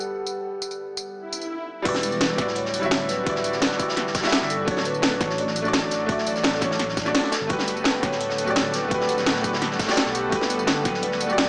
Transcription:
Already playing: analog synth pad G3 A4 B4 F#5, grand piano G3 B3 A4 F#5, vibraphone G4
0.00 tambourine
0.26 tambourine
0.62 tambourine
0.71 tambourine
0.97 tambourine
1.15 swell
1.33 tambourine
1.41 tambourine
1.82 detuned saw bass E1, analog synth pad E3 G3 D4 F#4, grand piano G3 E4, vibraphone B4, kick, closed hi-hat, crash
1.86 grand piano F#4 D5
1.95 snare
2.03 closed hi-hat, tambourine
2.12 tambourine
2.21 snare, closed hi-hat
2.35 detuned saw bass D1, grand piano G3 E4, kick, snare, closed hi-hat, tambourine
2.39 grand piano F#4 D5
2.47 snare
2.55 vibraphone C#5, closed hi-hat
2.65 snare
2.74 closed hi-hat, tambourine
2.80 detuned saw bass D1, grand piano G3 E4, tambourine
2.84 grand piano F#4 E5
2.91 snare, closed hi-hat
3.09 vibraphone B4, snare, closed hi-hat, tambourine
3.23 grand piano G3 E4, kick, closed hi-hat
3.28 grand piano F#4 D5
3.35 snare
3.44 closed hi-hat, tambourine
3.52 snare, tambourine
3.62 snare, closed hi-hat
3.71 snare
3.76 detuned saw bass D1, grand piano G3 E4, kick, closed hi-hat, tambourine
3.81 grand piano F#4 D5
3.89 snare
3.96 snare, closed hi-hat
4.07 snare
4.15 kick, snare, closed hi-hat, tambourine
4.21 grand piano G3 E4, snare, closed hi-hat, tambourine
4.25 grand piano F#4 E5, snare, closed hi-hat
4.32 snare, closed hi-hat
4.41 detuned saw bass G1, snare
4.50 vibraphone A4, closed hi-hat, tambourine
4.65 detuned saw bass D1, analog synth pad F#3 A4, grand piano A3 D4, kick, closed hi-hat
4.69 grand piano F#4 C#5
4.77 snare
4.85 vibraphone B4, closed hi-hat, tambourine
4.94 tambourine
5.02 snare, closed hi-hat
5.18 detuned saw bass A1, grand piano A3 D4, kick, snare, closed hi-hat, tambourine
5.22 grand piano F#4 C#5
5.30 vibraphone C#5, snare
5.38 vibraphone D5, closed hi-hat
5.47 snare
5.56 closed hi-hat, tambourine
5.62 detuned saw bass A1, grand piano A3 D4, tambourine
5.66 grand piano F#4 D5
5.73 snare, closed hi-hat
5.91 snare, closed hi-hat, tambourine
6.06 grand piano A3 D4, vibraphone E5, kick, closed hi-hat
6.10 grand piano F#4 D5
6.18 snare
6.27 vibraphone D5, closed hi-hat, tambourine
6.36 snare, tambourine
6.44 snare, closed hi-hat
6.53 snare
6.59 detuned saw bass A1, grand piano A3 D4, vibraphone C#5, kick, snare, closed hi-hat, tambourine
6.63 grand piano F#4 C#5
6.71 snare
6.79 snare, closed hi-hat
6.89 snare
6.97 detuned saw bass A1, kick, snare, closed hi-hat, tambourine
7.05 grand piano A3 D4 F#4 D5, snare, tambourine
7.15 snare, closed hi-hat
7.24 snare
7.32 analog synth pad G3 B3 F#5, vibraphone A4, snare, closed hi-hat, tambourine
7.41 detuned saw bass G1
7.47 detuned saw bass G1, grand piano A3 F#4, vibraphone B4, kick, closed hi-hat
7.51 grand piano G4 B4
7.59 snare
7.68 closed hi-hat, tambourine
7.77 tambourine
7.84 snare, closed hi-hat
8.00 detuned saw bass D1, grand piano A3 F#4, vibraphone C#5, kick, snare, closed hi-hat, tambourine
8.04 grand piano G4 B4
8.12 snare
8.21 closed hi-hat
8.30 snare
8.38 closed hi-hat, tambourine
8.44 detuned saw bass D1, grand piano A3 F#4, tambourine
8.48 grand piano G4 D5
8.56 snare, closed hi-hat
8.74 vibraphone B4, snare, closed hi-hat, tambourine
8.88 grand piano A3 F#4, kick, closed hi-hat
8.92 grand piano G4 B4
9.01 snare
9.09 closed hi-hat, tambourine
9.18 snare, tambourine
9.26 snare, closed hi-hat
9.36 snare
9.41 detuned saw bass D1, grand piano A3 F#4, kick, closed hi-hat, tambourine
9.45 grand piano G4 B4
9.53 snare
9.62 snare, closed hi-hat
9.71 snare
9.79 kick, snare, closed hi-hat, tambourine
9.85 grand piano A3 F#4, snare, closed hi-hat, tambourine
9.89 grand piano G4 D5, snare, closed hi-hat
9.97 snare, closed hi-hat
10.06 detuned saw bass B1, snare
10.15 vibraphone G4, closed hi-hat, tambourine
10.29 detuned saw bass G1, grand piano A3 F#4, vibraphone A4, kick, closed hi-hat
10.33 grand piano G4 B4
10.41 snare
10.50 closed hi-hat, tambourine
10.59 tambourine
10.67 snare, closed hi-hat
10.82 detuned saw bass D1, grand piano A3 F#4, kick, snare, closed hi-hat, tambourine
10.86 grand piano G4 B4
10.94 snare
11.02 vibraphone B4, closed hi-hat
11.12 snare
11.20 vibraphone D5, closed hi-hat, tambourine
11.26 detuned saw bass D1, grand piano A3 F#4, tambourine
11.31 grand piano G4 D5
11.38 snare, closed hi-hat

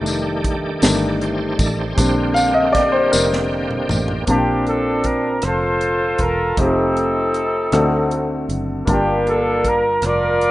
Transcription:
Already playing: fingered electric bass F1, grand piano D#3 G3 A3 D4, tonewheel organ D#3 A3 D4 G4
0.06 closed hi-hat, tambourine
0.44 kick, closed hi-hat
0.82 fingered electric bass G1, grand piano D#3 G3 A3 D4, snare, closed hi-hat, tambourine
1.21 tonewheel organ G4 C5, closed hi-hat
1.59 fingered electric bass A1, tonewheel organ A4 D5, kick, closed hi-hat, tambourine
1.79 tonewheel organ G4 C5
1.96 fingered electric bass A#1, tonewheel organ D3 A#3 C4 G4, grand piano G3 C4 D4, kick, closed hi-hat, tambourine
2.34 grand piano F5, closed hi-hat, tambourine
2.54 grand piano D#5
2.73 grand piano D5, kick, snare, closed hi-hat
2.92 grand piano C5
3.12 fingered electric bass F1, grand piano A#4, snare, tambourine
3.33 snare
3.71 mid tom
3.89 fingered electric bass A1, floor tom, tambourine
4.08 floor tom
4.26 fingered electric bass A#1, grand piano A#2 A#3 C4 D4 F4, horn section C4 D4 G4, kick, closed hi-hat
4.30 grand piano A5
4.67 horn section A4, closed hi-hat
5.04 horn section A#4, kick, closed hi-hat
5.42 fingered electric bass F1, horn section F4 C5, cross-stick, closed hi-hat
5.46 horn section A4
5.81 closed hi-hat
6.18 fingered electric bass E1, horn section A#4, kick, closed hi-hat
6.57 fingered electric bass F1, grand piano A3 C4 D#4 F4 G4, horn section C4 D#4 A4, kick, closed hi-hat
6.97 closed hi-hat
7.34 cross-stick, closed hi-hat
7.72 fingered electric bass D2, grand piano D3 A3 C4 F#4 A4 D5, cross-stick, closed hi-hat
8.11 closed hi-hat
8.49 fingered electric bass F#1, closed hi-hat
8.85 fingered electric bass G1, grand piano G2 A#3 D4 F4 G4 A5, kick, closed hi-hat
8.91 horn section A#3 D4 G4
9.27 horn section A4, closed hi-hat
9.65 horn section A#4, kick, closed hi-hat
10.02 fingered electric bass F1, horn section F4, cross-stick, closed hi-hat
10.06 horn section A#4 D5
10.41 closed hi-hat

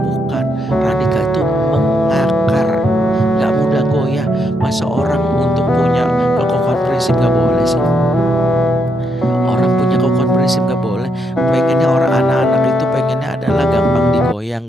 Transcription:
Already playing: felt piano E2 C3 E3 G3 G5
0.33 felt piano C3 E5
0.69 felt piano D2, bassoon F#3
1.04 felt piano A2
1.40 felt piano D3, bassoon E3
1.76 felt piano A2, bassoon E3
2.12 felt piano F#3
2.47 felt piano A2
2.84 felt piano A1, bassoon F#3
3.19 felt piano A2
3.56 felt piano D3
3.90 felt piano A2
4.26 felt piano F#3 E5
4.60 felt piano A2 A5
4.97 felt piano E2, bassoon G3
5.32 felt piano B2
5.67 felt piano E3, bassoon B3
6.03 felt piano B3
6.38 bassoon G3
6.74 bassoon F#3
7.08 felt piano B1, bassoon E3
7.46 felt piano B2
7.78 bassoon D3, felt piano E3
8.14 bassoon E3, felt piano G3
9.22 felt piano B2, bassoon F#3
9.58 felt piano F#3
9.94 felt piano B2
10.29 bassoon F#3, felt piano F#3
11.36 felt piano C3, bassoon E3
11.71 felt piano C3
12.06 felt piano C3, bassoon G3
12.43 felt piano C3, bassoon A3
13.48 felt piano E2, bassoon G3
13.85 felt piano B2
14.20 felt piano E3, bassoon B3

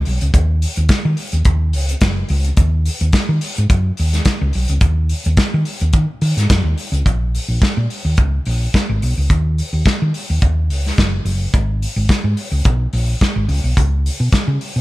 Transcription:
0.05 fingered electric bass B1, open hi-hat
0.21 fingered electric bass C#2, closed hi-hat
0.34 fingered electric bass D#2, kick, closed hi-hat
0.62 open hi-hat
0.76 fingered electric bass D#2, closed hi-hat
0.89 kick, snare, closed hi-hat
1.05 fingered electric bass D#3
1.17 open hi-hat
1.32 fingered electric bass D#2, closed hi-hat
1.45 fingered electric bass D#2, kick, closed hi-hat
1.73 fingered electric bass C#2, open hi-hat
1.89 closed hi-hat
2.01 fingered electric bass F#1, kick, snare, closed hi-hat
2.29 fingered electric bass C#2, open hi-hat
2.44 closed hi-hat
2.57 fingered electric bass D#2, kick, closed hi-hat
2.86 open hi-hat
3.00 fingered electric bass D#2, closed hi-hat
3.13 muted fingered electric bass stroke, kick, snare, closed hi-hat
3.29 fingered electric bass D#3
3.41 open hi-hat
3.56 fingered electric bass G#2, closed hi-hat
3.70 fingered electric bass F#2, kick, closed hi-hat
3.97 fingered electric bass D#2, open hi-hat
4.13 snare, closed hi-hat
4.25 kick, snare, closed hi-hat
4.42 fingered electric bass C#2
4.53 fingered electric bass B1, open hi-hat
4.68 fingered electric bass C#2, closed hi-hat
4.81 fingered electric bass D#2, kick, closed hi-hat
5.09 open hi-hat
5.24 fingered electric bass D#2, closed hi-hat
5.37 kick, snare, closed hi-hat
5.54 fingered electric bass D#3
5.65 open hi-hat
5.80 fingered electric bass D#2, closed hi-hat
5.93 fingered electric bass D#3, kick, closed hi-hat
6.21 fingered electric bass D#3, open hi-hat
6.37 fingered electric bass G#2, snare, closed hi-hat
6.50 fingered electric bass F#2, kick, snare, closed hi-hat
6.64 fingered electric bass D#2
6.78 open hi-hat
6.92 fingered electric bass C#2, closed hi-hat
7.06 fingered electric bass A#1, kick, closed hi-hat
7.35 open hi-hat
7.48 fingered electric bass A#1
7.62 kick, snare, closed hi-hat
7.77 fingered electric bass A#2
7.90 open hi-hat
8.05 fingered electric bass D#2
8.17 fingered electric bass C#2, kick, closed hi-hat
8.45 fingered electric bass A#1, open hi-hat
8.74 kick, snare, closed hi-hat
8.89 fingered electric bass G#1
9.02 fingered electric bass B1, open hi-hat
9.18 fingered electric bass C#2
9.30 fingered electric bass D#2, kick, closed hi-hat
9.58 open hi-hat
9.73 fingered electric bass D#2
9.85 kick, snare, closed hi-hat
10.02 fingered electric bass D#3
10.14 open hi-hat
10.30 fingered electric bass D#2
10.42 fingered electric bass D#2, kick, closed hi-hat
10.70 fingered electric bass C#2, open hi-hat
10.86 snare
10.98 fingered electric bass F#1, kick, snare, closed hi-hat
11.25 fingered electric bass F#1, open hi-hat
11.54 fingered electric bass G#1, kick, closed hi-hat
11.82 open hi-hat
11.96 fingered electric bass G#1
12.09 kick, snare, closed hi-hat
12.24 fingered electric bass G#2
12.37 open hi-hat
12.52 fingered electric bass C#2
12.65 fingered electric bass B1, kick, closed hi-hat
12.93 fingered electric bass A#1, open hi-hat
13.21 kick, snare, closed hi-hat
13.36 fingered electric bass G#1
13.48 fingered electric bass C#2, open hi-hat
13.64 fingered electric bass B1
13.77 fingered electric bass C#2, kick, closed hi-hat
14.06 open hi-hat
14.20 fingered electric bass B2
14.32 kick, snare, closed hi-hat
14.48 fingered electric bass C#3
14.61 open hi-hat
14.76 fingered electric bass B2

